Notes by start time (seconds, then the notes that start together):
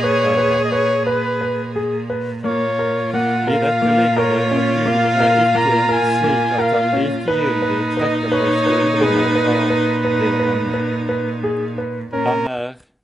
Already playing: A#2 G#4
0.03 B4 C#5
0.38 B4
0.64 D#5
0.71 B4 C#5
1.06 B4
1.41 B4
1.76 G#4
2.10 B4
2.44 A#2 A#3 F4 C#5
2.79 A#4
3.13 A#3 F#5
3.47 A#4 F5
3.82 A#3
4.16 A#4 C#5
4.51 C#4
4.85 A#3 F5
5.20 A#4
5.55 A#3 A#5
5.89 A#4 G#5
6.24 A#3
6.58 A#4 F5
6.93 C#4
7.28 A#2 D#4 B4
7.62 B4
7.97 B4 D#5
8.32 B4 C#5
8.66 B4
9.01 G#4 B4
9.35 B4
9.70 B4
10.05 B4
10.39 B4
10.74 B4
11.09 B4
11.43 G#4
11.78 B4
12.13 A#2 C#4 A#4